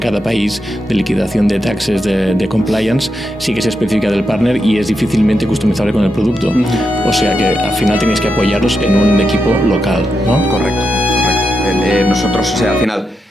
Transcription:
Already playing: B1 D#3 D#4 F#4 B4
0.00 D#5
0.34 D#4
0.67 B1
0.99 B3
1.31 D#5
1.63 D#4
1.95 D#5
2.27 D#4
2.59 B1 D#3 G#4
2.91 D#4
3.24 D#5
3.58 D#4
3.91 D#5
4.25 D#4
4.59 C#2 E3 E4 C#5
4.94 E4
5.27 C#5
5.62 E4
5.95 C#5
6.30 E4 E5
6.62 B1 E3 D#4 G#4 B4 F#5
6.80 D#5
6.97 G#3 E4
7.14 E4
7.29 C#4 G#4
7.47 D#5
7.63 D#4 E4
7.79 G#3
7.94 E4 D#5 E5
8.11 G#3
8.28 E4 G#4
8.45 G#4
8.61 B1 C#4 G4 D#5
8.77 C#5
8.95 G3
9.11 D#4
9.28 G4
9.45 C#5
9.61 D#4
9.78 G3
9.93 D#4 C#5
10.11 G3
10.25 C#4 D#4 G5
10.44 G4
10.57 B1 B3 F#4 G#5
10.77 B4
10.93 F#3
11.09 D#4
11.25 D#4 F#4
11.41 B4
11.58 C#4 D#4
11.74 F#3
11.89 D#4 B4 F#5
12.06 F#3
12.23 D#4
12.40 F#4
12.55 B1 C#4 F#4 C#5 D#5
12.71 C#5

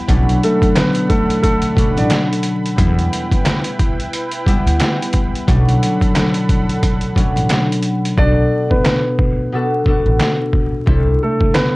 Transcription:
Already playing: G3 B3 E4 B5
0.07 B1 B2 D3 F#3 A3 C#4 D4 A4 F#5, kick, closed hi-hat
0.29 closed hi-hat
0.43 A3 A4, closed hi-hat
0.62 kick, closed hi-hat
0.76 B3 B4, finger snap, snare, clap, closed hi-hat
0.95 closed hi-hat
1.09 A3 A4, kick, closed hi-hat
1.30 closed hi-hat
1.43 A3 A4, kick, closed hi-hat
1.62 closed hi-hat
1.75 B2 F#3 A3 C#4 D4, kick, closed hi-hat
1.97 A1 D4 D5, closed hi-hat
2.10 finger snap, snare, clap, closed hi-hat
2.33 closed hi-hat
2.43 closed hi-hat
2.66 closed hi-hat
2.76 E2 G3 B3 E4 B4 G5, kick, closed hi-hat
2.99 closed hi-hat
3.13 closed hi-hat
3.32 kick, closed hi-hat
3.46 finger snap, snare, clap, closed hi-hat
3.64 closed hi-hat
3.79 kick, closed hi-hat
4.00 closed hi-hat
4.13 closed hi-hat
4.31 closed hi-hat
4.46 G3 B3 E4, kick, closed hi-hat
4.67 D2, closed hi-hat
4.80 finger snap, snare, clap, closed hi-hat
5.02 closed hi-hat
5.13 kick, closed hi-hat
5.35 closed hi-hat
5.47 B1 B2 D3 F#3 A3 C#4 D4 A4 F#5 B5, kick, closed hi-hat
5.69 closed hi-hat
5.83 closed hi-hat
6.01 kick, closed hi-hat
6.15 finger snap, snare, clap, closed hi-hat
6.34 closed hi-hat
6.49 kick, closed hi-hat
6.69 closed hi-hat
6.83 kick, closed hi-hat
7.01 closed hi-hat
7.15 B2 F#3 A3 C#4 D4, kick, closed hi-hat
7.36 A1, closed hi-hat
7.49 finger snap, snare, clap, closed hi-hat
7.72 closed hi-hat
7.83 closed hi-hat
8.05 closed hi-hat
8.17 B1 B2 B3 D4 F#4 A4 D5, kick
8.70 B3 B4, kick
8.85 finger snap, snare, clap
9.19 kick
9.52 B2 B3 D4 F#4 A4
9.85 B2 B3 D4 F#4 A4, kick
10.06 A1
10.20 finger snap, snare, clap
10.53 kick
10.86 C2 C3 G3 D4 E4 A4, kick
11.23 A3 A4
11.41 kick
11.54 B3 B4, finger snap, snare, clap

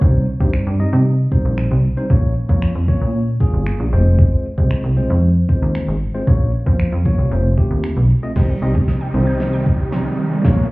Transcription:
0.01 C2 G3 C4 D#4 C5, kick
0.40 G2 G3 C4 D#4 C5, kick
0.53 finger snap
0.67 G2
0.79 G3 C4 D#4 D#5
0.93 C3
1.32 G3 C4 D#4 C5, kick
1.45 A#1
1.58 finger snap
1.71 C2
1.97 G3 C4 D#4 C5
2.10 A#1 A#3 C#4 F4 C#5, kick
2.49 F2 A#3 C#4 F4 C#5, kick
2.62 finger snap
2.75 F2
2.88 A#3 C#4 F4 C#5, kick
3.02 A#2
3.40 A#3 C#4 F4 G#4, kick
3.54 G1
3.67 finger snap
3.80 A#1
3.92 F1 G#3 C4 F4 C5
4.19 kick
4.58 C2 G#3 C4 F4 C5, kick
4.71 finger snap
4.84 C2
4.97 G#3 C4 F4 C5
5.10 F2
5.49 G#3 C4 F4 C5, kick
5.62 D#2
5.75 finger snap
5.88 G#1
6.14 G#3 C4 F4 C5
6.27 A#1 A#3 C#4 F4 C#5, kick
6.66 F2 A#3 C#4 F4 C5, kick
6.80 finger snap
6.92 F2
7.05 A#3 C#4 F4 C#5, kick
7.18 C2
7.31 F1 A3 C4 F4 C5
7.58 A3 C4 F4 G4, kick
7.71 D#2
7.84 finger snap
7.97 B1
8.23 A3 C4 F4 D#5
8.36 C2 C3 D#3 G3 C4 D#4 C5, kick, snare, crash, riser
8.49 G3
8.62 C2 G3 C4 D#4 D#5
8.75 G4, kick
8.88 D#5, snare
9.01 G5
9.14 C2 G3 C4 D#4 C5
9.27 G6
9.40 snare
9.53 G5
9.66 kick
9.79 G4
9.92 C4, snare
10.05 G3
10.18 D#3
10.31 G3
10.44 A#1 C#3 F3 A#3 C#4 F4 C#5, kick, snare
10.57 A#3

